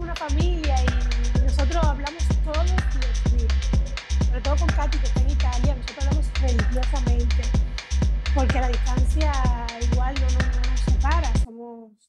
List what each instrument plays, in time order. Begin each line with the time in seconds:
Already playing: sub bass G1
0.16 closed hi-hat, ride
0.29 sub bass C2, shaker
0.40 kick, ride, shaker
0.64 sub bass C2, closed hi-hat, ride
0.76 shaker
0.88 finger snap, kick, ride, shaker
1.00 sub bass G1, shaker
1.11 closed hi-hat, ride
1.24 shaker
1.35 sub bass C2, kick, ride, shaker
1.48 shaker
1.59 closed hi-hat, ride
1.72 sub bass G1, closed hi-hat, shaker
1.83 kick, ride, shaker
2.07 closed hi-hat, ride
2.19 sub bass C2, shaker
2.31 kick, ride, shaker
2.54 sub bass C2, closed hi-hat, ride
2.67 shaker
2.78 finger snap, kick, ride, shaker
2.91 sub bass G1, shaker
3.02 closed hi-hat, ride
3.15 shaker
3.26 sub bass C2, kick, ride, shaker
3.38 shaker
3.50 closed hi-hat, ride
3.62 sub bass G1, closed hi-hat, shaker
3.73 kick, ride, shaker
3.86 shaker
3.97 closed hi-hat, ride
4.10 sub bass C2, shaker
4.21 kick, ride, shaker
4.45 sub bass C2, closed hi-hat, ride
4.57 shaker
4.69 finger snap, kick, ride, shaker
4.81 sub bass G1, shaker
4.92 closed hi-hat, ride
5.05 shaker
5.16 sub bass C2, kick, ride, shaker
5.29 shaker
5.40 closed hi-hat, ride
5.53 sub bass G1, closed hi-hat, shaker
5.64 kick, ride, shaker
5.88 closed hi-hat, ride
6.00 sub bass C2, shaker
6.12 kick, ride, shaker
6.35 sub bass C2, closed hi-hat, ride
6.48 shaker
6.59 finger snap, kick, ride, shaker
6.72 sub bass G1, shaker
6.83 closed hi-hat, ride
6.95 shaker
7.07 sub bass C2, kick, ride, shaker
7.19 shaker
7.31 closed hi-hat, ride
7.43 sub bass G1, closed hi-hat, shaker
7.54 kick, ride, shaker
7.78 closed hi-hat, ride
7.91 sub bass C2, shaker
8.02 kick, ride, shaker
8.26 sub bass C2, closed hi-hat, ride
8.38 shaker
8.50 finger snap, kick, ride, shaker
8.62 sub bass G1, shaker
8.73 closed hi-hat, ride
8.86 shaker
8.97 sub bass C2, kick, ride, shaker
9.10 shaker
9.21 closed hi-hat, ride
9.34 sub bass G1, closed hi-hat, shaker
9.45 kick, ride, shaker
9.69 closed hi-hat, ride
9.81 sub bass C2, shaker
9.92 kick, ride, shaker
10.16 sub bass C2, closed hi-hat, ride
10.29 shaker
10.40 finger snap, kick, ride, shaker
10.53 sub bass G1, shaker
10.64 closed hi-hat, ride
10.76 shaker
10.88 sub bass C2, kick, ride, shaker
11.00 shaker
11.11 closed hi-hat, ride
11.24 sub bass G1, closed hi-hat, shaker
11.35 kick, ride, shaker